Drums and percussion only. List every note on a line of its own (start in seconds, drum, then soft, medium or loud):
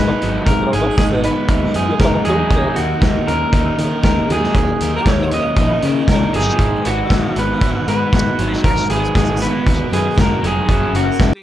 0.22 closed hi-hat soft
0.46 kick medium
0.46 closed hi-hat medium
0.73 closed hi-hat medium
0.98 kick loud
0.98 snare loud
0.98 closed hi-hat medium
1.23 closed hi-hat medium
1.48 kick loud
1.48 closed hi-hat medium
1.74 closed hi-hat soft
1.99 kick loud
1.99 snare medium
1.99 closed hi-hat medium
2.25 closed hi-hat soft
2.50 kick medium
2.50 closed hi-hat medium
2.76 closed hi-hat medium
3.02 kick loud
3.02 snare medium
3.02 closed hi-hat medium
3.28 closed hi-hat soft
3.53 kick medium
3.53 closed hi-hat medium
3.78 closed hi-hat soft
4.03 kick loud
4.03 snare loud
4.03 closed hi-hat medium
4.30 closed hi-hat soft
4.44 snare soft
4.55 kick medium
4.55 closed hi-hat medium
4.80 closed hi-hat medium
5.06 kick medium
5.06 snare loud
5.06 closed hi-hat medium
5.31 closed hi-hat medium
5.56 kick medium
5.56 closed hi-hat medium
5.82 closed hi-hat medium
6.08 kick loud
6.08 snare loud
6.08 closed hi-hat medium
6.34 closed hi-hat soft
6.58 kick medium
6.58 closed hi-hat medium
6.85 closed hi-hat medium
7.10 kick loud
7.10 snare loud
7.10 closed hi-hat medium
7.36 closed hi-hat medium
7.61 kick loud
7.61 closed hi-hat medium
7.88 closed hi-hat medium
8.13 kick loud
8.13 snare medium
8.13 closed hi-hat medium
8.39 closed hi-hat soft
8.53 snare soft
8.64 kick medium
8.64 closed hi-hat medium
8.90 closed hi-hat medium
9.15 kick loud
9.15 snare loud
9.15 closed hi-hat medium
9.41 closed hi-hat soft
9.67 kick medium
9.67 closed hi-hat medium
9.93 closed hi-hat medium
10.18 kick medium
10.18 snare loud
10.18 closed hi-hat medium
10.44 closed hi-hat medium
10.69 kick medium
10.69 closed hi-hat medium
10.95 closed hi-hat medium
11.19 kick medium
11.19 snare loud
11.19 closed hi-hat medium